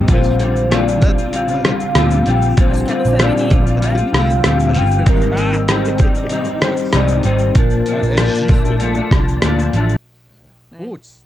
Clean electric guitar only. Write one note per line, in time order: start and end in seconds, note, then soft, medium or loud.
0.08 0.40 A#2 medium
0.08 0.37 D3 medium
0.08 0.38 G3 medium
0.08 0.39 C4 medium
0.08 0.40 F4 medium
0.38 0.69 D3 medium
0.38 0.70 G3 medium
0.38 0.70 C4 medium
0.38 0.70 F4 medium
0.70 1.02 A#2 medium
0.70 1.00 D3 medium
0.70 1.02 G3 medium
0.70 1.02 C4 medium
0.70 1.02 F4 medium
1.01 1.17 D3 medium
1.01 1.18 G3 medium
1.01 1.17 C4 medium
1.01 1.16 F4 medium
1.18 1.32 G3 soft
1.18 1.33 C4 medium
1.18 1.33 F4 medium
1.33 1.49 D3 medium
1.33 1.49 G3 medium
1.33 1.48 C4 medium
1.33 1.47 F4 medium
1.48 1.62 G3 soft
1.48 1.64 C4 soft
1.48 1.64 F4 medium
1.62 1.94 D3 medium
1.62 1.95 G3 medium
1.62 1.96 C4 medium
1.62 1.96 F4 medium
1.95 2.27 A#2 medium
1.95 2.25 D3 medium
1.95 2.25 G3 medium
1.95 2.26 C4 medium
1.95 2.27 F4 medium
2.26 2.56 D3 medium
2.26 2.57 G3 medium
2.26 2.57 C4 medium
2.26 2.58 F4 medium
2.57 2.89 A#2 medium
2.57 2.86 D3 medium
2.57 2.87 G3 medium
2.57 2.87 C4 medium
2.57 2.88 F4 medium
2.87 3.18 D3 medium
2.87 3.18 G3 medium
2.87 3.18 C4 medium
2.87 3.19 F4 medium
3.18 3.50 A#2 medium
3.18 3.47 D3 medium
3.18 3.49 G3 medium
3.18 3.49 C4 medium
3.18 3.50 F4 medium
3.48 3.65 D3 medium
3.48 3.66 G3 medium
3.48 3.65 C4 medium
3.48 3.64 F4 medium
3.65 3.80 G3 soft
3.65 3.81 C4 soft
3.65 3.82 F4 medium
3.80 3.97 D3 medium
3.80 3.98 G3 medium
3.80 3.97 C4 medium
3.80 3.95 F4 medium
3.96 4.11 G3 soft
3.96 4.12 C4 soft
3.96 4.13 F4 medium
4.12 4.43 D3 medium
4.12 4.43 G3 medium
4.12 4.44 C4 medium
4.12 4.44 F4 medium
4.43 4.75 A#2 medium
4.43 4.72 D3 medium
4.43 4.73 G3 medium
4.43 4.74 C4 medium
4.43 4.75 F4 medium
4.74 5.05 D3 medium
4.74 5.04 G3 medium
4.74 5.05 C4 medium
4.74 5.06 F4 medium
5.04 5.37 G#2 medium
5.04 5.36 D#3 medium
5.04 5.36 G3 medium
5.04 5.38 C4 medium
5.04 5.38 D#4 medium
5.37 5.67 D#3 medium
5.37 5.68 G3 medium
5.37 5.68 C4 medium
5.37 5.68 D#4 medium
5.67 6.00 G#2 medium
5.67 5.98 D#3 medium
5.67 5.99 G3 medium
5.67 6.00 C4 medium
5.67 6.00 D#4 medium
5.99 6.15 D#3 medium
5.99 6.16 G3 medium
5.99 6.16 C4 medium
5.99 6.14 D#4 medium
6.16 6.30 G3 soft
6.16 6.32 C4 soft
6.16 6.31 D#4 medium
6.31 6.47 D#3 medium
6.31 6.47 G3 medium
6.31 6.48 C4 medium
6.31 6.46 D#4 medium
6.47 6.62 G3 soft
6.47 6.63 C4 medium
6.47 6.63 D#4 medium
6.62 6.92 D#3 medium
6.62 6.92 G3 medium
6.62 6.92 C4 medium
6.62 6.93 D#4 medium
6.92 7.24 G#2 medium
6.92 7.23 D#3 medium
6.92 7.23 G3 medium
6.92 7.24 C4 medium
6.92 7.25 D#4 medium
7.24 7.55 D#3 medium
7.24 7.56 G3 medium
7.24 7.56 C4 medium
7.24 7.57 D#4 medium
7.55 7.86 A#2 medium
7.55 7.87 F3 medium
7.55 7.88 D4 medium
7.87 8.16 A#2 medium
7.87 8.17 F3 medium
7.87 8.19 D4 medium
8.18 8.47 A#2 medium
8.18 8.49 F3 medium
8.18 8.50 D4 medium
8.49 8.65 A#2 medium
8.49 8.65 F3 medium
8.49 8.65 A3 medium
8.49 8.63 D4 medium
8.64 8.80 F3 medium
8.64 8.81 A3 medium
8.64 8.80 D4 medium
8.81 8.96 A#2 medium
8.81 8.97 F3 medium
8.81 8.96 A3 medium
8.81 8.95 D4 medium
8.96 9.12 F3 medium
8.96 9.12 A3 medium
8.96 9.11 D4 medium
9.12 9.42 A#2 medium
9.12 9.43 F3 medium
9.12 9.43 D4 medium
9.43 9.74 A#2 medium
9.43 9.73 F3 medium
9.43 9.75 D4 medium
9.75 9.97 F3 medium
9.75 9.97 A3 medium
9.75 9.97 D4 medium